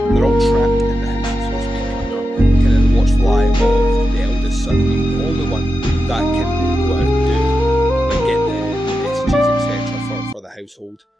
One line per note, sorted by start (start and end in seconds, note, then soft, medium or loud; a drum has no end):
0.00 0.11 C4 soft
0.00 0.12 D#4 soft
0.00 0.23 G#4 medium
0.00 0.14 G5 soft
0.05 2.36 G3 soft
0.05 2.36 A#3 soft
0.05 2.35 G5 medium
0.09 1.95 G1 medium
0.09 2.38 C#4 soft
0.09 2.40 F4 soft
0.09 2.36 F5 medium
0.09 2.35 A#5 medium
0.09 brush sweep soft
0.16 2.09 A#4 medium
0.21 0.90 A#4 medium
1.24 1.77 F5 soft
1.24 brush sweep soft
1.24 snare soft
1.24 hi-hat pedal soft
1.52 2.01 C#5 soft
1.80 2.16 C5 soft
2.00 muted upright bass stroke soft
2.10 2.50 A#4 soft
2.37 4.64 F#1 medium
2.37 4.67 E3 medium
2.37 4.68 A#3 soft
2.37 4.68 C#4 soft
2.37 4.69 D#4 soft
2.37 4.66 D#5 medium
2.37 4.66 G#5 medium
2.37 9.22 D#6 medium
2.37 brush sweep soft
2.42 4.70 G#4 medium
3.22 3.54 G#4 medium
3.54 brush sweep soft
3.54 snare soft
3.54 hi-hat pedal medium
3.60 4.03 A#4 medium
4.68 5.79 F1 medium
4.68 9.23 F3 medium
4.68 9.24 G#3 soft
4.68 6.58 C4 medium
4.68 9.26 D#4 medium
4.68 9.26 G4 medium
4.68 9.21 F5 medium
4.68 10.33 G5 medium
4.68 brush sweep soft
5.83 6.94 E1 medium
5.83 brush sweep soft
5.83 snare soft
5.83 hi-hat pedal soft
6.19 6.44 D#4 medium
6.42 6.77 F4 medium
6.59 9.25 C4 soft
6.59 9.26 D4 soft
6.59 9.26 F4 soft
6.59 9.27 G#4 soft
6.76 7.07 G4 medium
6.97 8.08 C2 medium
6.97 brush sweep soft
7.06 7.36 G#4 medium
7.34 7.61 A4 medium
7.60 7.92 A#4 medium
7.90 8.22 C5 medium
8.10 9.21 A1 medium
8.10 brush sweep soft
8.10 snare soft
8.10 hi-hat pedal medium
8.20 8.50 A#4 medium
8.48 8.75 D#4 medium
8.73 9.07 G4 medium
8.87 snare soft
9.06 9.25 C5 medium
9.24 10.33 A#1 medium
9.24 10.33 F3 soft
9.24 10.33 G#3 soft
9.24 10.33 C4 soft
9.24 10.33 D4 soft
9.24 10.33 C6 medium
9.24 10.33 D6 medium
9.24 brush sweep soft
9.29 9.76 D5 medium
9.29 10.33 G5 soft